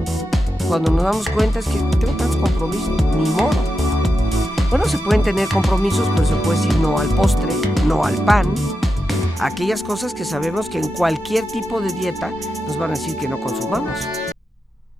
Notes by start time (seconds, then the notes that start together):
Already playing: F#4 F#5
0.06 E2 A3 C#4 E4 B4, open hi-hat, cabasa
0.20 closed hi-hat, high conga, cabasa
0.33 kick, snare, closed hi-hat, cabasa
0.47 F#1, closed hi-hat, cabasa
0.59 F#2 A3 C#4 E4 F#4, open hi-hat, high conga, cabasa
0.73 closed hi-hat, cabasa
0.86 D2 A3 C#4 E4 F#4 D6, kick, closed hi-hat, cabasa
1.00 closed hi-hat, high conga, cabasa
1.13 open hi-hat, low conga, cabasa
1.26 D2, finger snap, closed hi-hat, low conga, cabasa
1.39 kick, snare, closed hi-hat, cabasa
1.53 closed hi-hat, high conga, cabasa
1.66 D2 A3 C#4 E4 F#4, open hi-hat, cabasa
1.79 D2, closed hi-hat, cabasa
1.92 kick, closed hi-hat, high conga, cabasa
2.06 snare, closed hi-hat, low conga, cabasa
2.19 D2, open hi-hat, cabasa
2.33 closed hi-hat, high conga, cabasa
2.46 kick, snare, closed hi-hat, cabasa
2.59 closed hi-hat, cabasa
2.72 D1, open hi-hat, high conga, cabasa
2.85 D1, closed hi-hat, cabasa
2.98 D2 A3 C#4 E4 F#4, kick, closed hi-hat, cabasa
3.12 closed hi-hat, high conga, cabasa
3.25 open hi-hat, cabasa
3.39 D2, finger snap, closed hi-hat, low conga, cabasa
3.52 kick, snare, closed hi-hat, cabasa
3.65 closed hi-hat, high conga, cabasa
3.78 D2 A3 C#4 E4 F#4, open hi-hat, cabasa
3.92 D2, closed hi-hat, cabasa
4.05 kick, closed hi-hat, high conga, cabasa
4.19 A1, closed hi-hat, cabasa
4.31 A1 A3 C#4 E4 F#4, open hi-hat, cabasa
4.44 closed hi-hat, high conga, cabasa
4.58 kick, snare, closed hi-hat, cabasa
4.71 D1, closed hi-hat, cabasa
4.84 D2, open hi-hat, high conga, cabasa
4.98 closed hi-hat, cabasa
5.11 G2 A3 B3 D4 F#4, kick, closed hi-hat, cabasa
5.24 closed hi-hat, high conga, cabasa
5.37 open hi-hat, low conga, cabasa
5.51 G2, finger snap, closed hi-hat, low conga, cabasa
5.64 kick, snare, closed hi-hat, cabasa
5.77 closed hi-hat, high conga, cabasa
5.90 G2 A3 B3 D4 F#4, open hi-hat, cabasa
6.04 G2, closed hi-hat, cabasa
6.17 kick, closed hi-hat, high conga, cabasa
6.31 snare, closed hi-hat, low conga, cabasa
6.44 G2, open hi-hat, cabasa
6.57 closed hi-hat, high conga, cabasa
6.70 kick, snare, closed hi-hat, cabasa
6.83 closed hi-hat, cabasa
6.96 G1, open hi-hat, high conga, cabasa
7.10 G1, closed hi-hat, cabasa
7.22 G2 A3 B3 D4 F#4, kick, closed hi-hat, cabasa
7.37 closed hi-hat, high conga, cabasa
7.50 open hi-hat, low conga, cabasa
7.63 G2, finger snap, closed hi-hat, low conga, cabasa
7.77 kick, snare, closed hi-hat, cabasa
7.90 closed hi-hat, high conga, cabasa
8.03 G2 A3 B3 D4 F#4, open hi-hat, cabasa
8.17 G2, closed hi-hat, cabasa
8.29 kick, closed hi-hat, high conga, cabasa
8.43 D2, closed hi-hat, cabasa
8.56 D2 A3 B3 D4 A4, open hi-hat, cabasa
8.69 closed hi-hat, high conga, cabasa
8.83 kick, snare, closed hi-hat, cabasa
8.97 G1, closed hi-hat, high tom, cabasa
9.09 G2 A3 B3 D4 F#4, finger snap, snare, open hi-hat, high conga, cabasa
9.23 closed hi-hat, mid tom, cabasa
9.35 E2 G3 A3 B3 D4 F#4 A4 A5, cabasa
9.50 cabasa
9.76 cabasa
9.90 cabasa
10.03 cabasa
10.30 cabasa
10.43 cabasa
10.56 cabasa
10.83 cabasa
10.96 cabasa
11.09 cabasa
11.36 cabasa
11.49 cabasa
11.62 cabasa
11.89 cabasa
12.02 cabasa
12.16 cabasa
12.42 cabasa
12.55 cabasa
12.69 cabasa
12.95 cabasa
13.08 cabasa
13.22 cabasa
13.33 A3 E4 F#4 C#5
13.48 cabasa
13.61 cabasa
13.75 high conga, cabasa
13.87 D4, low conga
14.01 low conga, cabasa
14.13 cabasa
14.27 high conga, cabasa